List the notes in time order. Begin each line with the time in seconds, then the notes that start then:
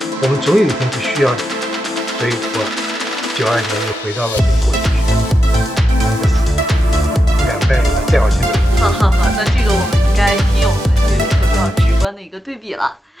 Already playing: D3 F3 A3 E4 A4, riser
0.00 E3 A3 C4 E4, clap, open hi-hat
0.12 A3 C4 E4 C5 E5, closed hi-hat
0.23 clap, closed hi-hat
0.34 E3 A3 C4 E4, closed hi-hat
0.46 A3 C4 E4 C5 E5, clap, open hi-hat
0.57 E3 A3 C4 E4, closed hi-hat
0.70 C3 G3 A3 C4 E4 F4 A4 C5 E5, clap, closed hi-hat
0.81 clap
0.92 E3 A3 C4 E4, clap, open hi-hat
1.04 A3 C4 E4 C5 E5, clap, closed hi-hat
1.16 A3 C4 E4 C5 E5, clap, closed hi-hat
1.27 clap
1.38 E3 A3 C4 E4, clap, open hi-hat
1.50 A3 C4 E4 C5 E5, clap, closed hi-hat
1.62 A3 C4 E4 C5 E5, clap, closed hi-hat
1.73 clap
1.84 E3 A3 C4 E4, clap, open hi-hat
1.96 A3 C4 E4 C5 E5, clap, closed hi-hat
2.08 A3 C4 E4 C5 E5, clap, closed hi-hat
2.20 clap, closed hi-hat
2.31 E3 A3 C4 E4, clap, open hi-hat
2.43 A3 C4 E4 C5 E5, clap, closed hi-hat
2.54 B2 E3 G3 A3 B3 D4 E4 B4 E5, clap, closed hi-hat
2.60 clap
2.66 clap, closed hi-hat
2.72 clap
2.77 E3 A3 B3 E4 B4 E5, clap, open hi-hat
2.83 clap
2.89 clap, closed hi-hat
2.95 clap
3.00 E3 A3 B3 E4 B4 E5, clap, closed hi-hat
3.06 clap
3.12 clap
3.18 clap
3.23 E3 A3 B3 E4 B4 E5, clap, open hi-hat
3.29 clap
3.35 clap, closed hi-hat
3.41 clap
3.46 E3 A3 B3 E4 B4 E5, clap, closed hi-hat, reverse cymbal
3.52 clap
3.58 clap, open hi-hat
3.64 clap
3.69 E3 A3 B3 E4 B4 E5, clap, open hi-hat
3.75 clap
3.81 clap, closed hi-hat
3.87 clap
4.16 high tom
4.27 mid tom
4.39 A1 C3 E3 A3 C4 E4 A4 C5 E5, kick, closed hi-hat, crash, impact
4.50 closed hi-hat
4.62 A1, open hi-hat
4.73 A3 C4 E4 C5 E5, closed hi-hat
4.85 A1, kick, clap, closed hi-hat
4.96 closed hi-hat
5.08 A1 A3 C4 E4 C5 E5, open hi-hat
5.20 closed hi-hat
5.31 A1, kick, closed hi-hat
5.43 A3 C4 E4 C5 E5, closed hi-hat
5.54 A1 A3 C4 E4 C5 G5, open hi-hat
5.66 closed hi-hat
5.77 A1, kick, clap, closed hi-hat
5.89 A3 C4 E4 C5 G5, closed hi-hat
6.00 A2 A3 C4 E4 C5 G5, open hi-hat
6.12 closed hi-hat
6.23 D2 D3 F3 A3 D4 E4 F4 D5 E5, kick, closed hi-hat
6.35 clap, closed hi-hat
6.46 D2, open hi-hat
6.58 A3 E4 F4 D5 E5, closed hi-hat
6.69 D2, kick, clap, closed hi-hat
6.81 closed hi-hat
6.93 D2 A3 E4 F4 D5 E5, open hi-hat
7.04 closed hi-hat
7.16 D2, kick, closed hi-hat
7.27 A3 E4 F4 D5 E5, closed hi-hat
7.39 D2 A3 E4 F4 D5 F5, open hi-hat
7.50 closed hi-hat
7.62 D2, kick, clap, closed hi-hat
7.73 A3 E4 F4 D5 F5, closed hi-hat
7.85 D1 A3 E4 F4 D5 F5, open hi-hat
7.96 closed hi-hat
8.08 F1 C3 G3 A3 F4 G4 C5 F5, kick, closed hi-hat
8.20 closed hi-hat
8.31 F1, open hi-hat
8.43 A3 F4 G4 C5 F5, closed hi-hat
8.54 F1, kick, clap, closed hi-hat
8.66 closed hi-hat
8.77 F1 A3 F4 G4 C5 F5, open hi-hat
8.89 closed hi-hat
9.00 F1, kick, closed hi-hat
9.12 A3 F4 G4 C5 F5, closed hi-hat
9.23 F1 A3 F4 G4 C5 G5, open hi-hat
9.35 closed hi-hat
9.46 F1, kick, clap, closed hi-hat
9.58 A3 F4 G4 C5 G5, closed hi-hat
9.69 F2 A3 F4 G4 C5 G5, open hi-hat
9.81 closed hi-hat
9.93 G1 D3 A3 B3 D4 G4 B4 D5, kick, closed hi-hat
10.04 clap, closed hi-hat
10.16 G1, open hi-hat
10.27 A3 D4 G4 B4 D5, closed hi-hat
10.39 G1, kick, clap, closed hi-hat
10.50 closed hi-hat
10.62 G1 A3 D4 G4 B4 D5, open hi-hat
10.73 closed hi-hat
10.85 G1, kick, closed hi-hat
10.96 A3 D4 G4 B4 D5, clap, closed hi-hat
11.08 G1, open hi-hat
11.20 A3 D4 G4 B4 E5, closed hi-hat
11.31 G1, kick, clap, closed hi-hat
11.43 A3 D4 G4 B4 E5, closed hi-hat
11.54 G2, open hi-hat
11.66 closed hi-hat
11.77 A1 C3 E3 A3 C4 E4 A4 C5 E5, kick, closed hi-hat
11.89 closed hi-hat
12.00 A1, open hi-hat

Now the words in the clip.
我们总有一天会需要你的。所以我九二年又回到了美国继续等待。对，这是两代人了，再往前走。好好好，那这个我们应该听友们就有一个比较直观的一个对比了。